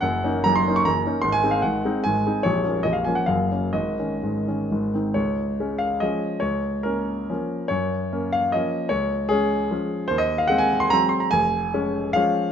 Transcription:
X:1
M:3/4
L:1/16
Q:1/4=144
K:Db
V:1 name="Grand piano"
g4 b c'2 d' b4 | c' a2 f g4 a4 | d4 e f a g f4 | e8- e2 z2 |
d6 f2 e4 | d4 B8 | d6 f2 e4 | d4 A8 |
c e2 f g a2 c' b2 c' b | a8 f4 |]
V:2 name="Grand piano" clef=bass
[G,,,G,,]2 [B,DE]2 [G,,,G,,]2 [B,DE]2 [G,,,G,,]2 [B,DE]2 | [A,,,A,,]2 [A,CE]2 [A,,,A,,]2 [A,CE]2 [A,,,A,,]2 [A,CE]2 | [B,,,,B,,,]2 [F,B,D]2 [B,,,,B,,,]2 [F,B,D]2 [G,,,G,,]2 [G,B,D]2 | [A,,,A,,]2 [E,D]2 [A,,,A,,]2 [E,D]2 [A,,,A,,]2 [E,CE]2 |
D,,4 [A,D]4 [F,A,D]4 | D,,4 [B,D]4 [F,B,D]4 | G,,4 [B,D]4 [F,B,D]4 | D,,4 [A,D]4 [F,A,D]4 |
E,,4 [A,C]4 [G,A,C]4 | F,,,4 [A,D]4 [F,A,D]4 |]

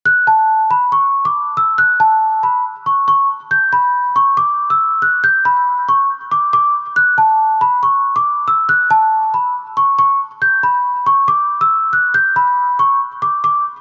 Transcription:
X:1
M:4/4
L:1/16
Q:1/4=139
K:Bm
V:1 name="Celesta"
f'2 a4 b2 c'3 d'3 e'2 | f'2 a4 b2 z2 c'2 c'2 z2 | g'2 b4 c'2 d'3 e'3 f'2 | g'2 b4 c'2 z2 d'2 d'2 z2 |
f'2 a4 b2 c'3 d'3 e'2 | f'2 a4 b2 z2 c'2 c'2 z2 | g'2 b4 c'2 d'3 e'3 f'2 | g'2 b4 c'2 z2 d'2 d'2 z2 |]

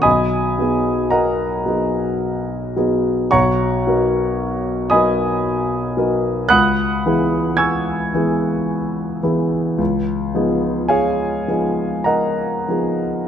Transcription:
X:1
M:3/4
L:1/8
Q:1/4=55
K:C#dor
V:1 name="Grand piano"
[dgbd']2 [Adfa]3 z | [cfac']3 [dgbd']3 | [fbd'f']2 [gc'e'g']3 z | z2 [Gc^eg]2 [Adfa]2 |]
V:2 name="Grand piano"
B,,, [F,B,DG]2 [F,B,DG]2 [F,B,DG] | B,,, [F,B,DA]2 [F,B,DA]2 [F,B,DA] | C,, [E,B,EG]2 [E,B,EG]2 [E,B,EG] | C,, [^E,B,DG]2 [E,B,DG]2 [E,B,DG] |]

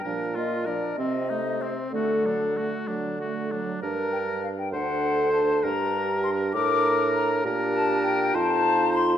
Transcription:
X:1
M:6/8
L:1/16
Q:3/8=66
K:Gm
V:1 name="Flute"
z2 e2 d2 e4 c2 | A6 z6 | z2 g2 f g ^f4 a2 | b4 c'2 d'4 b2 |
z2 a2 g2 a4 c'2 |]
V:2 name="Oboe"
B2 F2 B2 C2 E2 C2 | ^F2 D2 F2 D2 F2 D2 | B6 c6 | B6 B6 |
B6 c6 |]
V:3 name="Clarinet"
D2 F2 D2 C2 A,2 C2 | A,2 ^F,2 A,2 F,2 A,2 F,2 | D6 D6 | D6 D6 |
D6 E6 |]
V:4 name="French horn"
F,2 B,2 F,2 C2 A,2 C2 | A,2 ^F,2 A,2 F,2 A,2 F,2 | B6 A6 | G6 B6 |
G6 F6 |]
V:5 name="Bassoon" clef=bass
B,,6 C,6 | D,6 D,6 | G,,6 D,,6 | G,,6 A,,6 |
B,,6 F,,6 |]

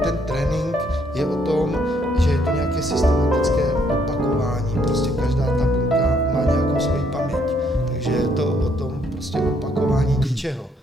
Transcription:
X:1
M:4/4
L:1/8
Q:"Swing" 1/4=140
K:D
V:1 name="Grand piano"
d =c2 d4 z | [K:G] [B,B] [B,B]2 [Ee]3 [Dd] [Cc]- | [Cc] [_B,_B] [Dd]2 z4 | [B,B] [B,B]2 [Ee]3 [Dd] [Ee]- |
[Ee] [Dd] [Cc]2 z4 | z8 |]
V:2 name="Grand piano"
z4 z [F,=CDA]3 | [K:G] z4 z [G,B,FA]3 | z3 [D,_B,C_A] z2 [D,B,CA] z | z4 z [D,B,CE]3 |
z4 z [^D,A,B,G]3 | z3 [D,G,A,F] z [D,G,A,A] z2 |]
V:3 name="Upright bass" clef=bass
A,,,2 A,,2 D,,3 A,,, | [K:G] D,,2 E,,2 F,,2 D,,2 | _B,,,2 G,,, z _A,,,2 B,,,2 | C,,2 B,,,2 D,,2 E,,2 |
F,,2 E,,2 B,,2 G,,2 | E,,2 F,,2 G,,2 C,,2 |]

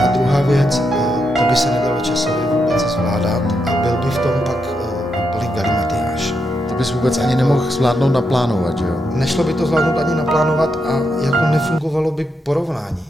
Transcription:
X:1
M:12/8
L:1/16
Q:3/8=39
K:Bbphr
V:1 name="Grand piano"
g4 a2 f4 e2 =d4 f2 d4 f2 | f6 g8- g2 [ff']2 [ebe']4 [ff']2 |]
V:2 name="Grand piano" clef=bass
C,, C, E, C A E c E A E, C, E, B,,, F,, F, C A F c F A F, F,, F, | E,, B,, G, B, G B, B G B, G, B,, G, E,, B,, G, B, G B, B G B, G, B,, G, |]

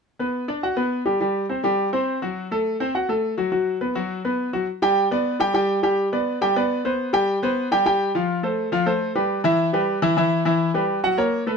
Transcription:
X:1
M:4/4
L:1/8
Q:1/4=208
K:G
V:1 name="Grand piano"
z [B,B]2 [Dd] [Ff] [B,B]2 [G,G] | [G,G]2 [Cc] [G,G]2 [Cc]2 [F,F]- | [F,F] [A,A]2 [Cc] [Ff] [A,A]2 [F,F] | [F,F]2 [B,B] [F,F]2 [B,B]2 [F,F] |
z [G,Gg]2 [B,Bd]2 [G,Gg] [G,Gg]2 | [G,Gg]2 [B,Bd]2 [G,Gg] [B,Bd]2 [B,Bc]- | [B,Bc] [G,Gg]2 [B,Bc]2 [G,Gg] [G,Gg]2 | [=F,=F=f]2 [A,Ac]2 [F,Ff] [A,Ac]2 [G,GB]- |
[G,GB] [E,Ee]2 [G,GB]2 [E,Ee] [E,Ee]2 | [E,Ee]2 [G,GB]2 [F,Ff] [^A,^A^c]2 [=A,=AB] |]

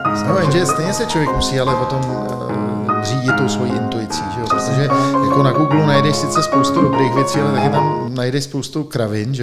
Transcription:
X:1
M:2/4
L:1/16
Q:"Swing 16ths" 1/4=74
K:Db
V:1 name="Grand piano"
[ee'] [dd'] [cc'] [ee']2 [Bb] [cc']2 | [cc']6 [ee']2 | [ff']6 [ee']2 | [dd'] [cc'] [dd'] [dd'] [Bb] [dd']2 [ee'] |
[dd'] [cc'] [Bb] [dd']2 [Aa] [Bb]2 |]
V:2 name="Grand piano" clef=bass
A,,2 [A,CG]2 E,,2 [A,CG]2 | E,,2 [A,EG]2 A,,2 [A,EG]2 | A,,2 [A,CG]2 E,,2 [A,CG]2 | D,2 [A,F]2 A,,2 [A,F]2 |
D,2 [A,F]2 A,,2 [A,F]2 |]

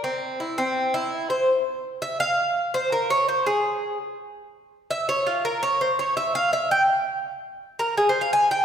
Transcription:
X:1
M:4/4
L:1/8
Q:1/4=166
K:Cphr
V:1 name="Cuban tres"
C2 =E C2 E2 c | [K:Fm] z3 =e f3 c | B d c A3 z2 | z3 =e d F B d |
c d =e f e g z2 | z3 B (3A c f a g |]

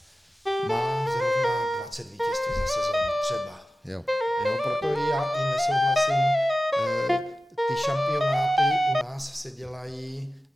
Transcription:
X:1
M:3/4
L:1/8
Q:"Swing" 1/4=160
K:Bb
V:1 name="Soprano saxophone"
z2 G A2 B | c B2 z2 B | c2 d e d2 | z3 c B c |
d G B d e f | g e f =e _e ^c | c F z2 B ^c | d e ^f g f e |]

